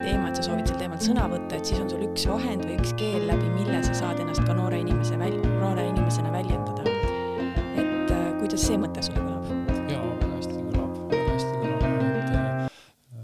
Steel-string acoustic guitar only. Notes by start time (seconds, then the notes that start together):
Already playing: F2 A3 C4
0.14 F2
0.48 A3
0.66 F2
1.00 A3
1.19 F2 D#4
1.53 A4
1.73 F2
2.26 F2
2.59 D#4
2.78 A#2 G#4
2.98 F4
3.13 G#3
3.32 A#2 F4
3.67 C4
3.84 A#2
4.02 D4
4.38 A#2
4.71 G#3
4.89 A#2
5.24 G#3
5.43 A#2 D4
5.78 G#4
5.97 A#2
6.50 G#2
6.84 G2 A#4
7.03 F2
7.38 C4 F4
7.57 F2 F4
7.78 D#4
7.92 C4
8.10 F2
8.64 F2
8.98 D#4
9.16 F2
9.49 C4
9.68 F2 D#4
10.03 F4
10.21 F2
10.73 F2
11.10 D#4 A#4
11.27 C3
11.62 A#3 D#4
11.82 C3 D#4
12.00 C4
12.14 A#3
12.34 C3